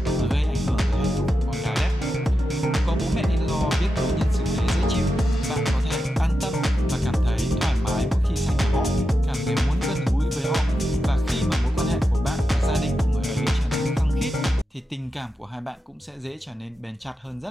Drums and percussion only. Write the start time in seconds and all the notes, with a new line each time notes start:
0.06 clap, open hi-hat
0.19 closed hi-hat
0.31 kick, closed hi-hat
0.44 closed hi-hat
0.55 open hi-hat
0.68 kick, closed hi-hat
0.79 kick, clap, closed hi-hat
0.93 closed hi-hat
1.04 open hi-hat
1.17 closed hi-hat
1.28 kick, closed hi-hat
1.41 closed hi-hat
1.53 open hi-hat
1.66 closed hi-hat
1.77 kick, clap, closed hi-hat
1.90 closed hi-hat
2.02 open hi-hat
2.14 closed hi-hat
2.26 kick, closed hi-hat
2.39 closed hi-hat
2.50 open hi-hat
2.63 closed hi-hat
2.75 kick, clap, closed hi-hat
2.88 closed hi-hat
3.00 open hi-hat
3.12 closed hi-hat
3.24 kick, closed hi-hat
3.37 closed hi-hat
3.48 open hi-hat
3.61 closed hi-hat
3.72 kick, clap, closed hi-hat
3.85 closed hi-hat
3.96 clap, open hi-hat
4.10 closed hi-hat
4.21 kick, closed hi-hat
4.34 closed hi-hat
4.46 open hi-hat
4.58 kick, closed hi-hat
4.69 kick, clap, closed hi-hat
4.83 closed hi-hat
4.94 open hi-hat
5.07 closed hi-hat
5.19 kick, closed hi-hat, crash, cabasa
5.32 cabasa
5.43 open hi-hat, cabasa
5.56 closed hi-hat, cabasa
5.67 kick, clap, closed hi-hat, cabasa
5.80 closed hi-hat, cabasa
5.91 clap, open hi-hat, cabasa
6.04 closed hi-hat, cabasa
6.16 kick, closed hi-hat, cabasa
6.29 cabasa
6.40 open hi-hat, cabasa
6.54 cabasa
6.64 kick, clap, closed hi-hat, cabasa
6.78 cabasa
6.89 open hi-hat, cabasa
7.02 closed hi-hat, cabasa
7.14 kick, closed hi-hat, cabasa
7.27 cabasa
7.38 open hi-hat, cabasa
7.51 closed hi-hat, cabasa
7.62 kick, clap, closed hi-hat, cabasa
7.75 closed hi-hat, cabasa
7.87 open hi-hat, cabasa
8.00 closed hi-hat, cabasa
8.11 kick, closed hi-hat, cabasa
8.25 cabasa
8.36 open hi-hat, cabasa
8.49 kick, cabasa
8.60 kick, clap, closed hi-hat, cabasa
8.73 cabasa
8.85 open hi-hat, cabasa
8.98 closed hi-hat, cabasa
9.09 kick, closed hi-hat, cabasa
9.23 cabasa
9.34 open hi-hat, cabasa
9.47 closed hi-hat, cabasa
9.58 kick, clap, closed hi-hat, cabasa
9.71 closed hi-hat, cabasa
9.82 clap, open hi-hat, cabasa
9.95 closed hi-hat, cabasa
10.07 kick, closed hi-hat, cabasa
10.20 cabasa
10.31 open hi-hat, cabasa
10.45 cabasa
10.55 kick, clap, closed hi-hat, cabasa
10.69 cabasa
10.80 open hi-hat, cabasa
10.93 closed hi-hat, cabasa
11.04 kick, closed hi-hat, cabasa
11.18 cabasa
11.28 clap, open hi-hat, cabasa
11.42 closed hi-hat, cabasa
11.53 kick, clap, closed hi-hat, cabasa
11.66 closed hi-hat, cabasa
11.78 open hi-hat, cabasa
11.90 closed hi-hat, cabasa
12.02 kick, closed hi-hat, cabasa
12.15 closed hi-hat, cabasa
12.26 open hi-hat, cabasa
12.39 kick, cabasa
12.50 kick, clap, closed hi-hat, cabasa
12.64 cabasa
12.75 open hi-hat, cabasa
12.88 closed hi-hat, cabasa
12.99 kick, closed hi-hat, cabasa
13.13 cabasa
13.24 open hi-hat, cabasa
13.37 closed hi-hat, cabasa
13.48 kick, clap, closed hi-hat, cabasa
13.61 closed hi-hat, cabasa
13.72 clap, open hi-hat, cabasa
13.86 closed hi-hat, cabasa
13.97 kick, closed hi-hat, cabasa
14.10 cabasa
14.21 open hi-hat, cabasa
14.34 cabasa
14.45 kick, clap, closed hi-hat, cabasa